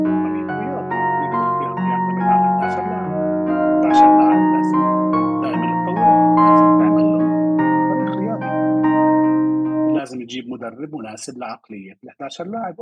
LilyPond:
\new Staff \with { instrumentName = "Harp" } { \time 6/8 \key ees \dorian \tempo 4. = 48 << { <des'' ges''>8 ges''8 bes''8 c'''8 bes''8 aes''8 | ges''4 f''8 aes''8 bes''8 c'''8 | \key bes \dorian des'''8 bes''8 aes''8 c'''4. | bes''4 g''8 bes''4. | } \\ { <ges, ges>8 des8 <bes f'>8 <bes f'>8 ges8 <bes f'>8 | ges,8 ees8 <c' ees'>8 <c' ees'>8 ges8 <c' ees'>8 | bes,8 f8 <des' ees'>8 <des' ees'>8 aes8 <des' ees'>8 | c8 g8 <c' ees'>8 <c' ees'>8 c'8 <c' ees'>8 | } >> }